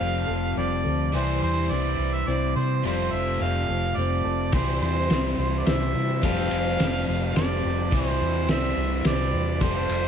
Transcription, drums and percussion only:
4.53 kick loud
4.53 ride medium
5.10 snare medium
5.10 ride medium
5.67 snare medium
5.67 ride medium
6.23 kick loud
6.23 ride medium
6.51 ride medium
6.80 snare medium
6.80 ride medium
7.36 snare medium
7.36 ride medium
7.92 kick loud
7.92 ride medium
8.49 snare medium
8.49 ride medium
9.05 snare medium
9.05 ride medium
9.61 kick loud
9.61 ride medium
9.89 ride medium

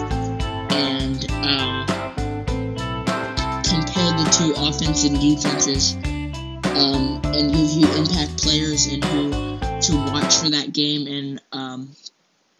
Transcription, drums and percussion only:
0.11 kick loud
0.11 closed hi-hat medium
0.11 tambourine soft
0.40 kick medium
0.40 closed hi-hat medium
0.40 tambourine soft
0.70 snare loud
0.70 clap medium
0.70 closed hi-hat medium
0.70 tambourine medium
0.85 snare soft
1.00 kick medium
1.00 snare soft
1.00 closed hi-hat medium
1.00 tambourine medium
1.14 closed hi-hat soft
1.28 kick medium
1.28 closed hi-hat medium
1.28 tambourine medium
1.59 closed hi-hat medium
1.88 snare loud
1.88 clap medium
1.88 closed hi-hat medium
1.88 tambourine medium
2.18 kick medium
2.18 closed hi-hat medium
2.18 tambourine soft
2.48 kick loud
2.48 closed hi-hat medium
2.48 tambourine soft
2.78 closed hi-hat medium
2.78 tambourine medium
3.07 snare loud
3.07 clap medium
3.07 closed hi-hat medium
3.07 tambourine medium
3.23 snare soft
3.37 kick medium
3.37 closed hi-hat medium
3.37 tambourine medium
3.52 closed hi-hat soft
3.66 kick medium
3.66 closed hi-hat medium
3.66 tambourine medium
3.96 closed hi-hat medium
4.25 snare loud
4.25 clap medium
4.25 closed hi-hat medium
4.25 tambourine medium
4.55 closed hi-hat medium
4.55 tambourine soft
4.85 kick loud
4.85 closed hi-hat medium
5.14 kick medium
5.14 closed hi-hat medium
5.14 tambourine soft
5.30 closed hi-hat medium
5.45 snare loud
5.45 clap medium
5.45 closed hi-hat medium
5.45 tambourine medium
5.75 kick medium
5.75 snare soft
5.75 closed hi-hat medium
5.75 tambourine medium
5.90 closed hi-hat soft
6.05 kick medium
6.05 closed hi-hat medium
6.05 tambourine medium
6.34 closed hi-hat medium
6.64 snare loud
6.64 clap medium
6.64 closed hi-hat medium
6.64 tambourine medium
6.94 kick medium
6.94 closed hi-hat medium
6.94 tambourine soft
7.24 kick loud
7.24 closed hi-hat medium
7.53 kick medium
7.53 closed hi-hat medium
7.53 tambourine medium
7.68 closed hi-hat soft
7.84 snare loud
7.84 clap medium
7.84 closed hi-hat medium
7.84 tambourine medium
8.14 kick medium
8.14 closed hi-hat medium
8.14 tambourine medium
8.29 closed hi-hat soft
8.43 kick medium
8.43 closed hi-hat medium
8.43 tambourine medium
8.73 closed hi-hat medium
9.03 snare loud
9.03 clap medium
9.03 closed hi-hat medium
9.03 tambourine medium
9.32 kick medium
9.32 closed hi-hat medium
9.32 tambourine soft
9.62 kick loud
9.62 closed hi-hat medium
9.92 kick medium
9.92 closed hi-hat medium
9.92 tambourine soft
10.07 closed hi-hat medium
10.22 snare loud
10.22 clap medium
10.22 closed hi-hat medium
10.22 tambourine medium

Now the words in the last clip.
and um, compare the two offense and defenses, and give you impact players and who to watch for that game and um,